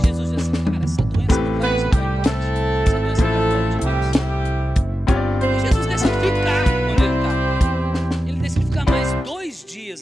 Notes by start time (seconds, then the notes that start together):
Already playing: E3 B3 D4
0.04 E2, kick, closed hi-hat
0.37 snare
0.53 snare
0.67 high tom
0.83 mid tom
0.99 G#1, mid tom
1.14 floor tom
1.29 A1 A2 A3 C4 G4 B4, kick, closed hi-hat
1.61 B3 B4, closed hi-hat
1.93 C2 G3 G4, kick, closed hi-hat
2.24 A3 C4 E4 A4, snare, closed hi-hat
2.56 closed hi-hat
2.86 G#1, kick, closed hi-hat
3.17 A1 A2 F3 A3 E4 C5, kick, closed hi-hat
3.21 A3 C4 E4 A4
3.51 closed hi-hat
3.81 C2 G3 G4, closed hi-hat
4.13 G3 C4 E4 G4, snare, closed hi-hat
4.45 closed hi-hat
4.76 F#1, kick, closed hi-hat
5.07 G1 G2 C4 F4 G4 C#5, kick, closed hi-hat
5.16 D5
5.41 C4 C5, closed hi-hat
5.71 A1 A3 A4, kick, closed hi-hat
6.00 G1 G2 B3 F4 A4 B4 E5, closed hi-hat
6.05 D4, snare
6.35 closed hi-hat
6.66 B1, kick, closed hi-hat
6.96 C2 C3 C4 E4 G4 C5 D5 B5, kick, closed hi-hat
7.30 closed hi-hat
7.61 E2, kick, closed hi-hat
7.94 snare
8.11 snare
8.40 mid tom
8.56 B1, floor tom
8.72 floor tom
8.87 C2 C4 E4 C5 D5 B5, kick, crash